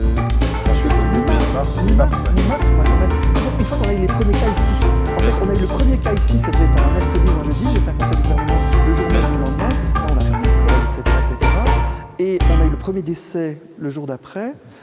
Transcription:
Already playing: grand piano D3 A3 C4 G4
0.05 muted fingered electric bass stroke, high conga
0.16 fingered electric bass A#2, clean electric guitar G4, closed hi-hat
0.30 kick
0.41 fingered electric bass A1, snare, closed hi-hat, low conga
0.54 clean electric guitar A4, snare
0.65 fingered electric bass D2, grand piano D3 A3 C4 G4, kick, snare, open hi-hat, low conga
0.79 high conga
0.89 fingered electric bass A#1, grand piano D3 A3 C4 G4, clean electric guitar F4, kick, closed hi-hat
1.04 high conga
1.13 grand piano D3 A3 C4 G4, muted fingered electric bass stroke, closed hi-hat, low conga
1.28 fingered electric bass A#2, kick, snare, high conga
1.40 clean electric guitar D4, snare, closed hi-hat
1.50 fingered electric bass A1
1.64 open hi-hat, low conga
1.75 fingered electric bass A1, clean electric guitar D4
1.88 kick, closed hi-hat
2.01 high conga
2.11 fingered electric bass D2, clean electric guitar G4, closed hi-hat
2.26 kick
2.37 fingered electric bass A#2, snare, closed hi-hat, low conga
2.50 clean electric guitar A4, muted fingered electric bass stroke
2.59 fingered electric bass A#1, grand piano D3 A3 C4 F4, kick, closed hi-hat, low conga
2.75 high conga
2.84 fingered electric bass D2, grand piano D3 A3 C4 G4, clean electric guitar F4, kick, closed hi-hat
2.99 high conga
3.10 grand piano D3 C4 A4 A#4, closed hi-hat, low conga
3.23 fingered electric bass A1, kick, high conga
3.35 clean electric guitar D4, snare, closed hi-hat
3.48 fingered electric bass A1
3.58 grand piano C5, open hi-hat, high conga, low conga
3.72 fingered electric bass A#1, clean electric guitar D4
3.83 grand piano F5, kick, closed hi-hat
3.96 muted fingered electric bass stroke, high conga
4.09 fingered electric bass A#2, clean electric guitar G4, closed hi-hat
4.22 kick
4.33 fingered electric bass A1, grand piano G5, snare, closed hi-hat, low conga
4.46 clean electric guitar A4, snare, high conga
4.56 fingered electric bass D2, grand piano D3 A3 C4 G4, kick, open hi-hat, low conga
4.70 low conga
4.81 fingered electric bass A#1, grand piano D3 A3 C4 A#4, clean electric guitar F4, kick, closed hi-hat
4.94 high conga
5.06 grand piano D3 A3 C4 G4, muted fingered electric bass stroke, closed hi-hat, low conga
5.19 fingered electric bass A#2, kick, high conga
5.30 clean electric guitar D4, closed hi-hat
5.44 fingered electric bass A1
5.55 open hi-hat, low conga
5.69 fingered electric bass A1, clean electric guitar D4
5.79 kick, closed hi-hat
5.93 high conga
6.04 fingered electric bass D2, clean electric guitar G4, closed hi-hat
6.17 kick
6.28 fingered electric bass A#2, closed hi-hat, low conga
6.42 clean electric guitar A4, muted fingered electric bass stroke
6.53 fingered electric bass A#1, grand piano D3 A3 C4 G4, kick, closed hi-hat, low conga
6.66 high conga
6.77 fingered electric bass D2, grand piano D3 A3 C4 D4, clean electric guitar F4, kick, closed hi-hat
6.91 high conga
7.01 grand piano D3 C4 A4 A#4, closed hi-hat
7.15 fingered electric bass A1, kick, high conga
7.27 clean electric guitar D4, closed hi-hat
7.40 fingered electric bass A1
7.51 open hi-hat, low conga
7.64 fingered electric bass A#1, clean electric guitar D4
7.75 kick, closed hi-hat
7.89 muted fingered electric bass stroke, high conga
8.00 fingered electric bass A#2, clean electric guitar G4, grand piano F5, closed hi-hat
8.13 kick
8.24 fingered electric bass A1, grand piano G5, closed hi-hat, low conga
8.38 clean electric guitar A4
8.48 fingered electric bass D2, grand piano D3 A3 C4 G4 G5, kick, open hi-hat, low conga
8.62 high conga
8.72 fingered electric bass A#1, grand piano D3 A3 C4 G4, clean electric guitar F4, kick, closed hi-hat
8.86 high conga
8.97 grand piano D3 A3 C4 G4, muted fingered electric bass stroke, closed hi-hat, low conga
9.10 fingered electric bass A#2, kick, high conga
9.21 clean electric guitar D4, closed hi-hat
9.34 fingered electric bass A1
9.46 closed hi-hat, low conga
9.58 fingered electric bass A1, clean electric guitar D4
9.71 kick, closed hi-hat
9.83 high conga
9.95 fingered electric bass D2, clean electric guitar G4, closed hi-hat
10.08 kick
10.20 fingered electric bass A#2, closed hi-hat, low conga
10.33 clean electric guitar A4, muted fingered electric bass stroke
10.43 fingered electric bass A#1, grand piano D3 A3 C4 G4, kick, closed hi-hat, low conga
10.67 fingered electric bass A#1, grand piano A3 A#3 D4, clean electric guitar F4 A4 A#4, kick, snare, high conga
11.06 fingered electric bass A#1, grand piano A3 A#3 D4, clean electric guitar F4 A4 A#4, kick, snare, high conga
11.41 fingered electric bass A#1, grand piano A3 A#3 D4, clean electric guitar F4 A4 A#4, kick, snare, high conga
11.65 fingered electric bass A#1, grand piano A3 A#3 D4, clean electric guitar F4 A4 A#4, kick, snare, high conga
12.40 fingered electric bass A#1, grand piano D3 A3 C4 G4, clean electric guitar A#3, kick, crash, high conga

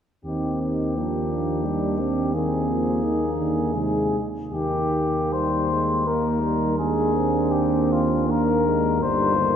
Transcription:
0.25 tuba D#2, trombone D#3, euphonium C4, french horn section D#4, cornet G4
0.62 cornet G4
0.96 trombone F3, euphonium A#3, french horn section D4
1.65 trombone D#3, euphonium G3
1.99 euphonium C4
2.34 trombone D#3, euphonium A#3, french horn section C4, cornet G#4
2.67 trombone F3
3.03 trombone D#3, french horn section D#4
3.37 trombone D3
3.74 trombone C3, euphonium G#3, french horn section D#4, cornet G#4
4.52 tuba D#2, trombone A#3, euphonium A#3, french horn section D#4, cornet G4
5.33 trombone G3, cornet C5
5.71 trombone G#3
6.06 trombone A#3, euphonium A#3, french horn section D#4, cornet A#4
6.42 trombone G3
6.77 trombone G#3, euphonium A#3, french horn section D4, cornet G#4
7.14 trombone C4
7.51 cornet G4
7.92 cornet F4
8.28 trombone A#3, euphonium A#3, french horn section D4, cornet A#4
8.66 trombone G#3
9.01 tuba G1, trombone G3, euphonium A#3, french horn section D#4, cornet C5
9.36 trombone D#3

